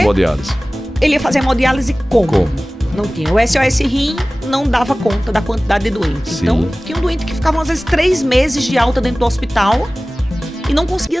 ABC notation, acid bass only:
X:1
M:4/4
L:1/16
Q:1/4=130
K:Am
V:1 name="Acid bass" clef=bass
A,, z A,, G, C, A,, A,, z A,, A, A,, G, C, A,, A,, C, | A,, z A,, G, C, A,, A,, z A,, A, C, A,, C, A,, A,, G,, | A,, z A,, G, C, A,, A,, C, A,, A, A,, G, C, A,, A,, z | A,, z A,, G, C, A,, A,, C, A,, A, A,, G, C, A,, A,, z |
A,, z A,, G, C, A,, A,, C, A,, A, A,, G, C, A,, A,, z | A,, z A,, G, C, A,, A,, C, A,, A, E, A, A,,, A, A,, A, |]